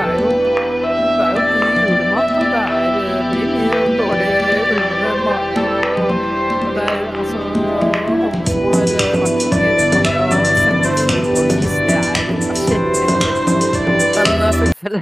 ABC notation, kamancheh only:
X:1
M:4/4
L:1/8
Q:"Swing 16ths" 1/4=114
K:Em
V:1 name="Kamancheh"
B3 e2 d3 | e d e2 z2 B d- | d3 c G A B c- | c2 z6 |
B4 d2 e d- | d c B2 d3 z | c4 d2 e d |]